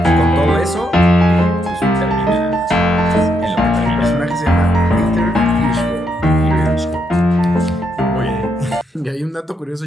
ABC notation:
X:1
M:4/4
L:1/8
Q:"Swing" 1/4=136
K:Fdor
V:1 name="Grand piano"
g c G g f a c a | [K:Bb] f a e a f a e a | f b d b f b d b | _a b d b g b e b |
f a c a f a c [dfa] |]
V:2 name="Grand piano" clef=bass
[=E,,=E,]2 [G,C]2 [F,,F,]2 [A,C]2 | [K:Bb] [C,,C,]2 [A,E]2 [F,,,F,,]2 [A,E]2 | [B,,,B,,]2 [B,D]2 [F,,,F,,]2 [A,,,A,,]2 | [B,,,B,,]2 [B,D]2 [E,,E,]2 [B,E]2 |
[F,,F,]2 [A,C]2 [C,,C,]2 [A,C]2 |]